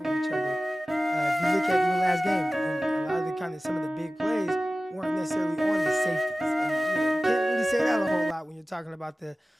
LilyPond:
<<
  \new Staff \with { instrumentName = "Flute" } { \time 5/4 \key dis \minor \tempo 4 = 108 dis''4. eis''4. fis''4. cis''8~ | cis''8 r1 r8 | dis''4. eis''8 dis''4 cis''4. dis''8 | }
  \new Staff \with { instrumentName = "Grand piano" } { \time 5/4 \key dis \minor dis'8 fis'4 dis'4 dis'8 fis'4 dis'8 dis'8 | dis'8 fis'4 dis'4 dis'8 fis'4 dis'8 dis'8 | dis'8 fis'4 dis'4 dis'8 fis'4 dis'8 dis'8 | }
>>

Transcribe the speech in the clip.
of each other. Uh, if you look at even last game, when a lot of the kind of some of the big plays weren't necessarily on the safeties. And, you know, can't really say that a whole lot when you're talking about the